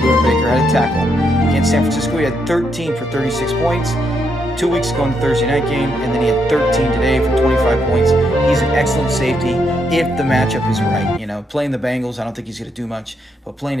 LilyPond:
<<
  \new Staff \with { instrumentName = "Violin section" } { \time 2/4 \key bes \major \tempo 4 = 130 c'''8 bes''8 a''8. g''16 | a''8 g''8 \tuplet 3/2 { f''4 ees''8 } | d''4 r4 | d'''2 |
c'''4 bes''4 | bes''4 bes''4 | bes''2 | \key f \major g''2 |
g''4 a''4 | bes''4 bes''4 | a''8 f''16 e''16 \tuplet 3/2 { f''4 g''8 } | \tuplet 3/2 { a''4 a''8 g''4 f''8 } | }
  \new Staff \with { instrumentName = "Violin section" } { \time 2/4 \key bes \major << { c''8 bes'8 a'8. g'16 | a'8 g'8 \tuplet 3/2 { f'4 ees'8 } | d'4 r4 | f''4 bes''4 |
g''4 f''4 | fis''2 | g''4 f''4 | \key f \major f''4 e''4~ |
e''4 f''4 | f''4 e''4 | f''4. r8 | \tuplet 3/2 { a'4 a'8 g'4 f'8 } | } \\ { r2 | r2 | r2 | d''2 |
ees''2 | bes'2 | d''4 d''4 | d''4 c''4~ |
c''4 c''4 | d''4 d''4 | c''4. r8 | r2 | } >> }
  \new Staff \with { instrumentName = "Viola section" } { \time 2/4 \key bes \major <g bes>8 <g bes>8 <g c'>8 <g c'>8 | <bes d'>4 <a ees'>4 | <bes d'>4 d'8 c'8 | bes'8 a'8 g'8. f'16 |
ees'16 d'8 ees'16 f'8. g'16 | d''8 c''8 bes'8. a'16 | g'16 f'8 g'16 a'8. bes'16 | \key f \major c''8 bes'8 a'8. g'16 |
c''8 bes'8 a'8. g'16 | c''8 bes'8 \tuplet 3/2 { a'4 g'8 } | f'4. r8 | \tuplet 3/2 { a4 a8 g4 f8 } | }
  \new Staff \with { instrumentName = "Cello section" } { \clef bass \time 2/4 \key bes \major ees,4 ees,4 | f,2 | bes,4. r8 | bes,2~ |
bes,2 | bes,2~ | bes,2 | \key f \major bes,4 c4~ |
c4 f,4 | d,4 c,4 | f,4. r8 | \tuplet 3/2 { a,4 a,8 g,4 f,8 } | }
  \new Staff \with { instrumentName = "Double bass section" } { \clef bass \time 2/4 \key bes \major ees,4 ees,4 | f,,2 | bes,,4. r8 | bes,,2~ |
bes,,2 | bes,,2~ | bes,,2 | \key f \major bes,,4 c,4~ |
c,4 f,,4 | d,4 c,4 | f,,4. r8 | a,,8 r8 g,,8 r8 | }
>>